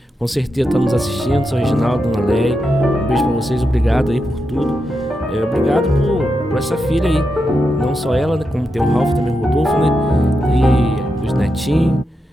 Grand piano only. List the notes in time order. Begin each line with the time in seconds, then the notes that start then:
0.64 D#3 G3 D4 F4
0.87 C#5
0.99 D5
1.20 D#5
1.31 F5
1.51 E5
1.62 D3 A#3 C4 G4 D#5
1.84 D5
1.97 C5
2.18 G#4
2.26 E3 G#3 D#4 F#4
2.30 A#4
2.50 C#5
2.63 E5
2.80 E3 G#3 D#4 F#4 D5
2.95 D#5
3.11 D#3 A#3 C4 D4 G5
3.15 G#5
3.90 A#3 C4 D#4 G#4
4.55 D#3 A#3 C4 G4
4.90 C5
5.10 D5
5.23 D#5
5.43 C#5
5.52 E3 G#3 A#3 F#4 C5
5.76 A#4
5.88 G#4
6.08 A#4
6.20 C5
6.40 D#4
6.51 G4
6.71 A#4
6.79 B4
6.83 C5
7.00 D5
7.04 D#5
7.15 D5
7.36 A4
7.47 D3 A3 C4 F#4
7.81 F#5
8.03 E5
8.78 D3 G3 A#3 F4 G5
9.00 F5
9.44 F#4 F#5
9.65 G#4 D5 E5 G#5
9.76 D3 G#3 A#3 E4
10.08 C3 G3 A#3 D#4
10.43 F#4 F#5
10.61 C3 G3 A#3 D#4 G4 C5 D#5 G5
11.26 C3 G3 A#3 D#4
11.71 C3 G3 A#3 D#4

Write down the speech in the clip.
com certeza está nos assistindo, seu Reginaldo, Dona Leia. Um beijo para vocês, obrigado aí por tudo. É, obrigado por, por essa filha aí. Não só ela, né? Como tem o Ralph também, o Rodolfo, né? É. E os netinhos.